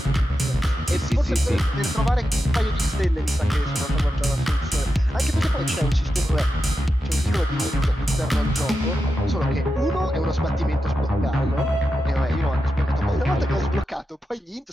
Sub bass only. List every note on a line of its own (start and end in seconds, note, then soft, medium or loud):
0.05 0.28 G#1 medium
0.29 0.38 C#2 medium
0.53 0.62 G#1 medium
0.88 0.99 E2 loud
1.12 1.46 C#2 loud
1.49 1.58 E2 medium
1.97 2.42 G#1 medium
2.45 2.65 C#2 medium
2.69 2.89 G#1 loud
2.93 3.38 C#2 loud
3.41 3.50 E2 loud
3.89 4.34 G#1 medium
4.72 4.83 G#1 loud
4.85 4.94 G#1 medium
4.96 5.30 C#2 medium
5.33 5.42 E2 loud
5.81 6.26 G#1 medium
6.29 6.49 C#2 loud
6.53 6.73 G#1 loud
6.77 7.22 C#2 loud
7.25 7.34 E2 loud
7.73 8.18 G#1 medium
8.45 8.54 G#1 medium
8.80 13.84 C#2 medium